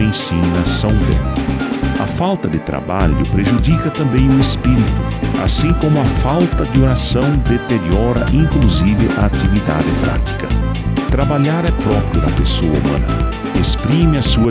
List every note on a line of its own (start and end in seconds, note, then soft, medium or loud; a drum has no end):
0.00 2.96 D#3 medium
0.00 2.96 A#3 medium
0.00 2.96 C4 medium
0.00 2.96 D4 medium
0.00 0.18 G4 loud
0.00 2.96 G4 medium
0.19 0.65 C4 medium
0.19 closed hi-hat medium
0.43 snare loud
0.43 closed hi-hat medium
0.54 muted fingered electric bass stroke soft
0.54 snare loud
0.54 closed hi-hat medium
0.66 0.82 A#1 medium
0.66 0.77 F4 loud
0.66 snare loud
0.66 closed hi-hat medium
0.89 0.97 C2 medium
0.89 1.00 G4 loud
0.89 kick loud
0.89 open hi-hat medium
1.01 1.42 C2 loud
1.01 1.11 C4 medium
1.01 snare medium
1.12 1.23 C4 medium
1.12 kick loud
1.12 closed hi-hat medium
1.24 1.35 D#4 loud
1.36 snare loud
1.36 closed hi-hat medium
1.48 1.56 C2 loud
1.48 snare loud
1.48 closed hi-hat medium
1.59 1.71 F4 loud
1.59 snare loud
1.59 closed hi-hat medium
1.71 snare loud
1.71 closed hi-hat medium
1.83 1.91 C2 medium
1.83 2.05 G4 loud
1.83 snare loud
1.83 closed hi-hat medium
1.95 snare loud
1.95 closed hi-hat medium
2.06 swell medium
2.99 3.29 A1 medium
2.99 6.71 E3 medium
2.99 6.71 A3 medium
2.99 3.11 A3 medium
2.99 6.71 B3 medium
2.99 6.71 C4 medium
2.99 8.58 G4 medium
2.99 kick loud
2.99 closed hi-hat medium
3.12 3.22 C4 loud
3.24 closed hi-hat medium
3.36 3.43 A1 loud
3.47 3.58 D4 loud
3.47 snare loud
3.47 closed hi-hat medium
3.59 kick loud
3.70 3.79 A1 medium
3.70 3.93 E4 loud
3.70 closed hi-hat medium
3.94 4.40 A3 medium
3.94 closed hi-hat medium
4.18 kick loud
4.18 closed hi-hat medium
4.29 muted fingered electric bass stroke soft
4.29 snare medium
4.40 4.57 G1 medium
4.40 4.52 D4 loud
4.40 snare loud
4.40 closed hi-hat medium
4.64 4.72 A1 medium
4.64 4.75 E4 loud
4.64 kick medium
4.64 open hi-hat medium
4.76 5.17 A1 medium
4.76 4.86 A3 medium
4.76 snare medium
4.87 4.98 A3 medium
4.87 kick loud
4.87 closed hi-hat medium
4.99 5.10 C4 loud
5.11 closed hi-hat medium
5.22 5.31 A1 loud
5.22 snare medium
5.34 5.46 D4 loud
5.34 snare loud
5.34 closed hi-hat medium
5.46 kick medium
5.58 5.66 A1 medium
5.58 5.80 E4 loud
5.58 snare soft
5.58 closed hi-hat medium
5.70 kick medium
5.81 6.27 A3 medium
5.81 closed hi-hat medium
5.94 snare soft
6.05 6.13 E1 medium
6.05 snare loud
6.05 closed hi-hat medium
6.16 kick loud
6.28 6.40 D4 loud
6.28 closed hi-hat medium
6.40 snare loud
6.40 closed hi-hat medium
6.52 6.62 E4 loud
6.52 kick medium
6.63 6.74 A3 medium
6.63 closed hi-hat medium
6.75 7.04 C2 loud
6.75 10.47 D#3 medium
6.75 10.47 A#3 medium
6.75 6.86 C4 medium
6.75 14.21 C4 medium
6.75 10.47 D4 medium
6.75 kick loud
6.75 closed hi-hat medium
6.86 6.97 D#4 loud
6.99 closed hi-hat medium
7.11 7.19 C2 loud
7.22 7.33 F4 loud
7.22 snare loud
7.22 closed hi-hat medium
7.34 kick medium
7.46 7.54 C2 medium
7.46 7.68 G4 loud
7.46 closed hi-hat medium
7.69 8.15 C4 medium
7.69 closed hi-hat medium
7.92 kick loud
7.92 closed hi-hat medium
8.05 muted fingered electric bass stroke soft
8.16 8.32 A#1 medium
8.16 8.27 F4 loud
8.16 closed hi-hat medium
8.27 kick loud
8.27 closed hi-hat medium
8.39 8.47 C2 medium
8.39 8.50 G4 loud
8.51 8.92 C2 loud
8.51 8.61 C4 medium
8.51 closed hi-hat medium
8.62 8.73 C4 medium
8.62 10.48 F4 medium
8.62 kick loud
8.62 closed hi-hat medium
8.74 8.85 D#4 loud
8.87 closed hi-hat medium
8.98 9.06 C2 loud
8.98 snare medium
9.09 9.21 F4 loud
9.09 snare loud
9.09 closed hi-hat medium
9.21 kick medium
9.33 9.41 C2 medium
9.33 9.55 G4 loud
9.33 snare soft
9.33 closed hi-hat medium
9.45 kick loud
9.56 10.02 C4 medium
9.56 closed hi-hat medium
9.68 snare soft
9.80 snare medium
9.80 closed hi-hat medium
9.86 snare medium
9.86 closed hi-hat medium
9.91 10.44 G1 medium
9.91 snare medium
9.91 closed hi-hat medium
9.97 snare medium
9.97 closed hi-hat medium
10.03 10.14 F4 loud
10.03 snare loud
10.03 closed hi-hat medium
10.16 kick medium
10.26 10.37 G4 loud
10.26 closed hi-hat medium
10.38 10.49 C4 medium
10.50 10.80 A1 loud
10.50 14.21 E3 medium
10.50 14.21 A3 medium
10.50 10.61 A3 medium
10.50 14.21 B3 medium
10.50 14.45 G4 medium
10.50 kick loud
10.50 closed hi-hat medium
10.62 10.72 C4 loud
10.75 closed hi-hat medium
10.86 10.93 A1 loud
10.97 11.08 D4 loud
10.97 snare loud
10.97 closed hi-hat loud
11.09 kick loud
11.20 11.29 A1 medium
11.20 11.43 E4 loud
11.20 closed hi-hat medium
11.44 11.90 A3 medium
11.44 closed hi-hat medium
11.67 kick medium
11.67 closed hi-hat medium
11.79 muted fingered electric bass stroke soft
11.79 snare medium
11.91 12.07 G1 medium
11.91 12.02 D4 loud
11.91 snare loud
11.91 closed hi-hat medium
12.14 12.22 A1 medium
12.14 12.25 E4 loud
12.14 kick loud
12.14 open hi-hat medium
12.26 12.67 A1 loud
12.26 12.36 A3 medium
12.26 snare medium
12.37 12.48 A3 medium
12.37 kick loud
12.37 closed hi-hat medium
12.50 12.60 C4 loud
12.62 closed hi-hat medium
12.73 12.81 A1 loud
12.73 snare soft
12.84 12.96 D4 loud
12.84 snare loud
12.84 closed hi-hat medium
12.97 kick medium
13.08 13.16 A1 medium
13.08 13.30 E4 loud
13.08 snare soft
13.08 closed hi-hat medium
13.20 kick medium
13.32 13.77 A3 medium
13.32 closed hi-hat medium
13.44 snare soft
13.55 13.63 E1 loud
13.55 snare loud
13.55 closed hi-hat medium
13.67 kick medium
13.78 13.89 D4 loud
13.78 closed hi-hat medium
13.90 snare loud
13.90 closed hi-hat medium
14.02 14.12 E4 loud
14.02 kick medium
14.13 14.24 A3 medium
14.13 closed hi-hat medium
14.25 14.45 C2 loud
14.25 14.45 D#3 medium
14.25 14.45 A#3 medium
14.25 14.36 C4 medium
14.25 14.45 C4 medium
14.25 14.45 D4 medium
14.25 kick loud
14.25 closed hi-hat medium
14.37 14.45 D#4 loud